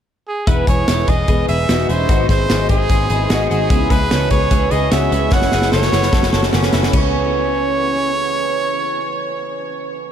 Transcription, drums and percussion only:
0.47 kick loud
0.47 closed hi-hat medium
0.67 kick medium
0.67 closed hi-hat medium
0.88 snare loud
0.88 closed hi-hat medium
1.08 kick medium
1.08 closed hi-hat medium
1.28 kick medium
1.28 closed hi-hat medium
1.48 closed hi-hat medium
1.69 snare loud
1.69 closed hi-hat medium
1.89 closed hi-hat medium
2.09 kick loud
2.09 closed hi-hat medium
2.29 kick medium
2.29 snare soft
2.29 closed hi-hat medium
2.50 snare loud
2.50 closed hi-hat medium
2.69 kick medium
2.69 closed hi-hat medium
2.89 kick medium
2.89 closed hi-hat medium
3.10 closed hi-hat medium
3.30 snare loud
3.30 closed hi-hat medium
3.51 closed hi-hat medium
3.70 kick loud
3.70 closed hi-hat medium
3.90 kick medium
3.90 snare soft
3.90 closed hi-hat medium
4.11 snare loud
4.11 closed hi-hat medium
4.30 kick medium
4.30 closed hi-hat medium
4.51 kick medium
4.51 closed hi-hat medium
4.71 closed hi-hat medium
4.91 snare loud
4.91 closed hi-hat medium
5.12 closed hi-hat medium
5.32 kick loud
5.32 snare medium
5.42 snare soft
5.52 snare medium
5.62 snare soft
5.72 snare medium
5.82 snare medium
5.92 snare medium
6.03 snare medium
6.13 kick medium
6.13 snare medium
6.23 snare medium
6.33 snare medium
6.43 snare medium
6.53 snare medium
6.63 snare medium
6.73 snare medium
6.83 snare medium
6.93 kick loud
6.93 crash medium

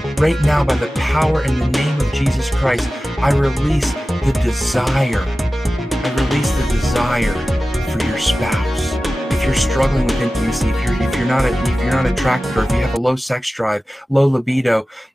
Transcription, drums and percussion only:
0.17 kick loud
0.17 closed hi-hat medium
0.44 closed hi-hat medium
0.70 snare loud
0.70 closed hi-hat medium
0.96 kick loud
0.96 snare soft
0.96 closed hi-hat medium
1.22 kick loud
1.22 closed hi-hat medium
1.48 closed hi-hat medium
1.74 snare loud
1.74 closed hi-hat medium
2.00 closed hi-hat medium
2.26 kick loud
2.26 closed hi-hat medium
2.52 closed hi-hat medium
2.78 snare loud
2.78 closed hi-hat medium
3.05 closed hi-hat medium
3.30 kick loud
3.30 closed hi-hat medium
3.57 closed hi-hat medium
3.83 snare loud
3.83 closed hi-hat medium
4.09 closed hi-hat medium
4.35 kick loud
4.35 closed hi-hat medium
4.61 closed hi-hat medium
4.87 snare loud
4.87 closed hi-hat medium
5.13 kick loud
5.13 snare soft
5.13 closed hi-hat medium
5.39 kick loud
5.39 closed hi-hat medium
5.65 kick medium
5.65 closed hi-hat medium
5.91 snare medium
5.91 closed hi-hat medium
6.05 snare medium
6.18 snare medium
6.18 closed hi-hat medium
6.31 snare medium
6.44 kick loud
6.44 closed hi-hat loud
6.44 crash loud
6.70 closed hi-hat medium
6.96 snare loud
6.96 closed hi-hat loud
7.22 open hi-hat medium
7.48 kick loud
7.48 closed hi-hat loud
7.74 closed hi-hat medium
8.00 snare loud
8.00 closed hi-hat loud
8.26 open hi-hat medium
8.52 kick loud
8.52 closed hi-hat loud
8.78 closed hi-hat medium
9.05 snare loud
9.05 closed hi-hat loud
9.30 kick loud
9.30 snare soft
9.30 open hi-hat medium
9.57 kick loud
9.57 closed hi-hat loud
9.83 closed hi-hat medium
10.09 snare loud
10.09 closed hi-hat loud
10.35 open hi-hat medium
10.61 kick loud
10.61 closed hi-hat medium
10.87 closed hi-hat medium
11.13 snare loud
11.13 closed hi-hat loud
11.39 open hi-hat medium
11.65 kick loud
11.65 closed hi-hat loud
11.91 closed hi-hat medium
12.18 snare loud
12.18 closed hi-hat loud
12.44 open hi-hat medium
12.70 kick loud
12.70 closed hi-hat medium

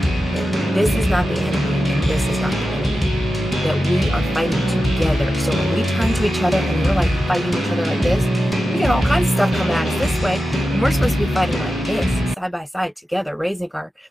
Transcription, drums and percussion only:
0.03 kick loud
0.03 ride loud
0.36 ride medium
0.53 snare loud
0.53 ride medium
0.85 kick medium
0.85 ride medium
1.03 kick loud
1.03 ride loud
1.36 ride medium
1.53 snare loud
1.53 ride medium
1.85 ride medium
2.02 kick loud
2.02 crash medium
2.34 ride medium
2.52 snare loud
2.52 ride loud
2.85 kick medium
2.85 ride medium
3.01 kick loud
3.01 ride loud
3.34 ride medium
3.52 snare loud
3.52 ride loud
3.84 ride medium
4.02 kick loud
4.02 ride loud
4.35 ride medium
4.52 snare loud
4.52 ride loud
4.84 kick medium
4.84 ride medium
5.02 kick loud
5.02 ride medium
5.34 ride medium
5.52 snare loud
5.52 ride loud
5.84 ride medium
6.01 kick loud
6.01 crash loud
6.34 ride medium
6.52 snare loud
6.52 ride loud
6.84 kick medium
6.84 ride medium
7.02 kick loud
7.02 ride loud
7.34 ride medium
7.52 snare loud
7.52 ride loud
7.85 ride medium
8.02 kick loud
8.02 ride loud
8.35 ride medium
8.52 snare loud
8.52 ride loud
8.84 kick medium
8.84 ride medium
9.02 kick loud
9.02 snare medium
9.36 snare medium
9.53 snare medium
9.69 snare medium
9.86 snare loud
9.95 snare medium
10.02 kick loud
10.02 crash loud
10.35 ride medium
10.53 snare loud
10.53 ride loud
10.85 kick medium
10.85 ride medium
11.02 kick loud
11.02 ride loud
11.36 ride medium
11.52 snare loud
11.52 ride loud
11.85 ride medium
12.02 kick loud
12.02 ride loud

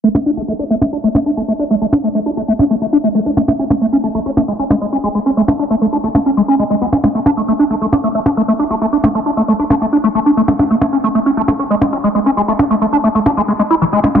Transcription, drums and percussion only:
0.15 percussion blips medium
0.81 percussion blips soft
1.15 percussion blips medium
1.93 percussion blips medium
2.59 percussion blips soft
3.37 percussion blips soft
3.48 percussion blips medium
3.70 percussion blips medium
4.37 percussion blips medium
4.70 percussion blips medium
5.48 percussion blips medium
6.15 percussion blips medium
6.93 percussion blips soft
7.04 percussion blips medium
7.26 percussion blips medium
7.93 percussion blips medium
8.26 percussion blips medium
9.04 percussion blips medium
9.70 percussion blips medium
10.48 percussion blips medium
10.59 percussion blips medium
10.82 percussion blips medium
11.48 percussion blips medium
11.82 percussion blips medium
12.59 percussion blips medium
13.26 percussion blips medium
14.04 percussion blips medium
14.15 percussion blips medium

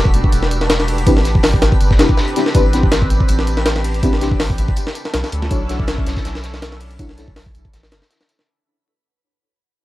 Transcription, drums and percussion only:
0.05 kick medium
0.14 closed hi-hat medium
0.14 tambourine medium
0.24 kick medium
0.32 closed hi-hat medium
0.32 tambourine medium
0.43 snare medium
0.51 closed hi-hat medium
0.51 tambourine medium
0.61 snare medium
0.70 snare loud
0.70 closed hi-hat medium
0.70 tambourine loud
0.80 snare medium
0.88 closed hi-hat medium
0.88 open hi-hat medium
0.98 closed hi-hat soft
1.07 kick loud
1.07 closed hi-hat medium
1.07 tambourine loud
1.17 snare medium
1.25 snare soft
1.25 closed hi-hat medium
1.25 tambourine medium
1.35 kick loud
1.43 snare loud
1.43 open hi-hat medium
1.43 tambourine medium
1.54 kick medium
1.62 snare loud
1.62 closed hi-hat medium
1.62 tambourine medium
1.72 kick medium
1.72 closed hi-hat soft
1.81 closed hi-hat medium
1.81 tambourine medium
1.91 kick medium
1.91 snare soft
1.99 snare loud
1.99 closed hi-hat medium
1.99 tambourine medium
2.09 kick medium
2.17 snare loud
2.17 tambourine medium
2.28 closed hi-hat soft
2.36 snare soft
2.36 closed hi-hat medium
2.36 tambourine medium
2.46 snare soft
2.46 snare medium
2.55 kick loud
2.55 closed hi-hat medium
2.55 tambourine loud
2.73 snare soft
2.73 closed hi-hat medium
2.73 tambourine medium
2.83 kick loud
2.92 snare loud
2.92 closed hi-hat medium
2.92 tambourine medium
3.02 kick medium
3.10 closed hi-hat medium
3.10 tambourine medium
3.20 kick medium
3.28 closed hi-hat medium
3.28 tambourine medium
3.39 snare soft
3.47 closed hi-hat medium
3.47 tambourine medium
3.57 snare medium
3.66 snare loud
3.66 closed hi-hat medium
3.66 tambourine medium
3.76 snare medium
3.84 closed hi-hat medium
3.84 open hi-hat medium
3.94 closed hi-hat soft
4.03 kick loud
4.03 closed hi-hat medium
4.03 tambourine medium
4.13 snare medium
4.21 snare medium
4.21 closed hi-hat medium
4.21 tambourine medium
4.32 kick loud
4.40 snare loud
4.40 open hi-hat medium
4.40 tambourine medium
4.50 kick medium
4.58 closed hi-hat medium
4.58 tambourine medium
4.68 kick medium
4.68 closed hi-hat soft
4.76 closed hi-hat medium
4.76 tambourine medium
4.87 snare medium
4.87 snare soft
4.95 closed hi-hat medium
4.95 tambourine medium
5.05 snare soft
5.14 snare loud
5.14 snare soft
5.14 closed hi-hat medium
5.14 tambourine medium
5.24 snare medium
5.24 tambourine medium
5.32 closed hi-hat medium
5.42 snare soft
5.51 kick loud
5.51 closed hi-hat medium
5.51 tambourine medium
5.69 snare soft
5.69 closed hi-hat medium
5.69 tambourine medium
5.80 kick loud
5.87 snare loud
5.87 closed hi-hat medium
5.87 tambourine medium
5.98 kick medium
6.06 snare loud
6.06 closed hi-hat medium
6.06 tambourine medium
6.16 kick medium
6.16 snare loud
6.16 tambourine medium
6.25 snare medium
6.25 closed hi-hat medium
6.25 tambourine medium
6.35 snare medium
6.35 snare loud
6.35 tambourine medium
6.43 snare loud
6.43 closed hi-hat medium
6.43 tambourine medium
6.54 snare medium
6.54 snare loud
6.54 tambourine medium
6.62 snare loud
6.62 closed hi-hat medium
6.72 snare medium
6.80 closed hi-hat medium
6.80 open hi-hat medium
6.91 closed hi-hat soft
6.99 kick loud
6.99 closed hi-hat medium
6.99 tambourine medium
7.09 snare medium
7.18 snare soft
7.18 closed hi-hat medium
7.18 tambourine medium
7.28 kick loud
7.36 snare loud
7.36 open hi-hat medium
7.36 tambourine medium
7.46 kick loud
7.55 closed hi-hat medium
7.55 tambourine medium
7.65 kick medium
7.65 closed hi-hat soft
7.73 snare loud
7.73 closed hi-hat medium
7.73 tambourine medium
7.83 snare loud
7.83 snare medium
7.83 tambourine medium
7.92 snare loud
7.92 closed hi-hat medium
7.92 tambourine medium
8.02 snare loud
8.02 snare soft
8.02 tambourine medium
8.10 snare loud
8.10 closed hi-hat medium
8.10 tambourine medium
8.20 snare soft
8.20 snare loud
8.20 tambourine medium
8.28 snare soft
8.28 closed hi-hat medium
8.28 tambourine medium
8.39 snare soft
8.39 snare medium

